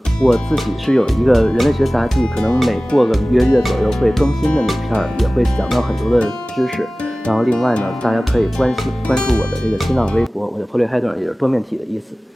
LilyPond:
<<
  \new Staff \with { instrumentName = "Steel-string acoustic guitar" } { \clef bass \time 4/4 \key a \minor \tempo 4 = 117 << { e'8 c'4 a4 c'8 e'4 | gis'8 b4 gis4 b4. | e'8 c'4 g4 c'8 e'4 | f'8 f'4 d'4 f'4. |
a8 c'4 e'16 g'4~ g'16 c'8 a8 | } \\ { a,4 e4 e,4 e4 | e,4 e4 b,4 a,8 b,8 | c4 e4 g,4 e4 | d4 a4 a,4 c8 b,8 |
a,4 e4 e,4 e4 | } >> }
  \new Staff \with { instrumentName = "Fingered electric bass" } { \clef bass \time 4/4 \key a \minor a,,2 g,,4 f,,4 | e,,2 a,,4 b,,4 | c,4 a,,4 b,,4 c,4 | r1 |
a,,4 a,,4 g,,4 f,,4 | }
  \new DrumStaff \with { instrumentName = "Drums" } \drummode { \time 4/4 <hh bd>8 hh8 <hh ss>4 <hh bd>8 <hh bd>8 <hh ss>8 hh8 | <hh bd>8 hh8 <hh ss>4 <hh bd>8 <hh bd>8 <hh ss>8 hh8 | <hh bd>8 hh8 <hh ss>4 <hh bd>8 <hh bd>8 <hh ss>8 hh8 | r4 r4 r4 r4 |
<hh bd>8 hh8 <hh ss>4 <hh bd>8 hh8 <hh ss>4 | }
>>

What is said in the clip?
我自己是有一个人类学杂技，可能每过个一个月左右会更新的米片儿，也会讲到很多的知识。然后另外呢，大家可以关心关注我的这个新浪微博，我的 polyhedron 也是多面体的意思。